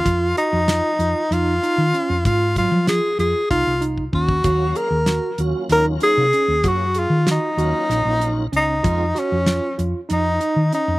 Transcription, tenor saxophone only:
\new Staff \with { instrumentName = "Tenor saxophone" } { \time 7/8 \key f \phrygian \tempo 4 = 96 f'8 ees'4. f'4. | f'8 f'8 aes'8 aes'8 f'8 r8 ges'8~ | ges'8 bes'4 r8 bes'8 aes'4 | ges'8 f'8 ees'2 ees'8~ |
ees'8 des'4 r8 ees'4 ees'8 | }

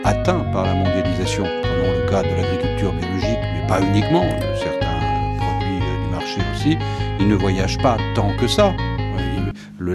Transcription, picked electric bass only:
\new Staff \with { instrumentName = "Picked electric bass" } { \clef bass \time 4/4 \key des \lydian \tempo 4 = 151 aes,,8 aes,,8 fis,,8 fis,,8. r16 aes,,4 r8 | aes,,8 aes,,8 fis,,8 fis,,8. r16 aes,,4 r8 | aes,,8 aes,,8 aes,,8 aes,,8. r16 aes,,4 r8 | aes,,8 aes,,8 aes,,8 aes,,8. r16 aes,,4 r8 |
aes,,8 aes,,4 aes,,8 bes,,8 aes,,8 bes,,8 g,,8 | aes,,8 aes,,4 aes,,8 bes,,8 aes,,8 bes,,8 aes,,8 | }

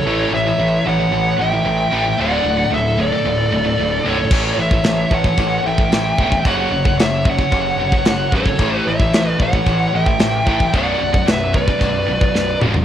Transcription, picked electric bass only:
\new Staff \with { instrumentName = "Picked electric bass" } { \clef bass \time 4/4 \key a \mixolydian \tempo 4 = 112 a,,8 a,,8 a,,8 a,,8 a,,8 a,,8 a,,8 a,,8 | d,,8 d,,8 d,,4 d,,8 d,,8 d,,8 b,,,8 | a,,8 a,,8 a,,8 a,,8 a,,8 a,,8 a,,8 e,,8 | fis,,8 fis,,8 fis,,4 fis,,8 fis,,8 fis,,8 gis,,8 |
a,,8 a,,8 a,,8 a,,8 a,,8 a,,8 a,,8 a,,8 | b,,,8 b,,,8 b,,,4 b,,,8 b,,,8 b,,,8 e,,8 | }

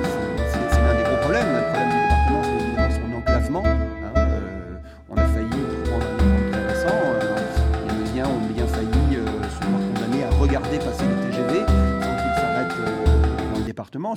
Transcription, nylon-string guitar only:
\new Staff \with { instrumentName = "Nylon-string guitar" } { \time 4/4 \key a \minor \tempo 4 = 88 << { <a d' f'>8 r16 <a d' f'>8. <a d' f'>16 r16 <b d' gis'>16 r16 <b d' gis'>8 r16 <b d' gis'>8. | <a c' e'>16 r8 <a c' e'>16 r16 <a c' e'>16 r8 <a c' e'>16 r4 r16 <a c' e'>16 r16 | \key c \major <b e' g'>8. r16 <b e' g'>4 <a e' f'>8. <a e' f'>8. <a e' f'>16 r16 | <a c' f'>16 r16 <a c' f'>16 r16 <a c' f'>8. r16 <d' f' b'>8. <d' f' b'>8. <d' f' b'>8 |
<c' e' b'>8 <c' e' b'>8 <c' e' b'>8. r16 <c' a'>8 r16 <c' e' a'>8. <c' e' a'>16 r16 | } \\ { b,4 b,4 e4 b,4 | r1 | c4 g4 c4 c4 | d4 a,4 g4 d4 |
g4 g4 f4 c4 | } >> }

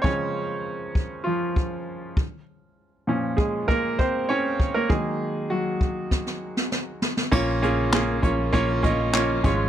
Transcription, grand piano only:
<<
  \new Staff \with { instrumentName = "Grand piano" } { \time 4/4 \key bes \minor \tempo 4 = 99 <des' des''>2 <f f'>4 r4 | r4. <aes aes'>8 <bes bes'>8 <c' c''>8 <des' des''>8. <bes bes'>16 | <aes aes'>4 <ges ges'>4 r2 | <bes des' f' des''>8 <bes des' f' aes'>8 <bes des' f' aes'>8 <bes des' f' des''>8 <bes des' f' des''>8 <bes des' f' ees''>8 <bes des' f' des''>8 <aes des' f' des''>8 | }
  \new Staff \with { instrumentName = "Grand piano" } { \clef bass \time 4/4 \key bes \minor <des f aes>8 r2. r8 | r4 <bes, f des'>8 r2 r8 | <ees ges bes>1 | bes,4. r2 aes,8 | }
>>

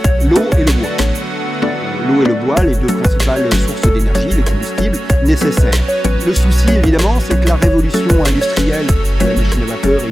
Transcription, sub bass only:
\new Staff \with { instrumentName = "Sub bass" } { \clef bass \time 4/4 \key fis \phrygian \tempo 4 = 95 b,,8 r16 b,,8 r16 a,,16 r2 r16 | fis,,8 r16 a,,8 r16 g,,16 r16 fis,,8. g,,8 r16 fis,,16 r16 | b,,8 r16 b,,8 r16 a,,16 r16 b,,8. a,,8. b,,8 | fis,,8 r16 g,,8 r16 fis,,16 r16 fis,,8. g,,8 r16 fis,,16 r16 | }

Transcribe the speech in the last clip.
l'eau et le bois. Hein, euh, l'eau et le bois, les deux principales sources d'énergie, les combustibles nécessaires. Le souci, évidemment, c'est que la révolution industrielle de la machine à vapeur et